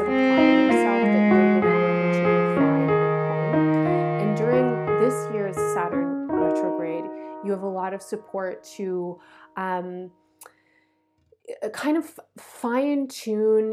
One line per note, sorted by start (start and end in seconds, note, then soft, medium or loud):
0.00 0.26 G#4 medium
0.07 0.72 C4 medium
0.37 0.63 D#4 medium
0.69 1.03 A#3 medium
0.69 1.20 F4 medium
1.02 1.63 G#3 medium
1.31 1.56 F#4 medium
1.62 2.62 F3 medium
1.62 2.13 G#4 medium
2.25 2.51 G#4 medium
2.57 5.59 D#3 medium
2.57 2.83 C#4 medium
2.88 3.41 G#4 medium
3.53 3.80 D#4 medium
3.86 4.41 F4 medium
4.52 4.81 F#4 soft
4.87 5.44 G#4 medium
5.57 5.86 G#4 medium
5.92 6.22 C#4 soft
6.29 11.14 D#4 soft
6.29 11.18 F#4 soft
6.37 11.22 A#4 soft
6.41 11.26 D#5 soft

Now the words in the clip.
of applying yourself that you're really working to refine and hone. And during this year's Saturn retrograde, you have a lot of support to. Um, kind of fine tune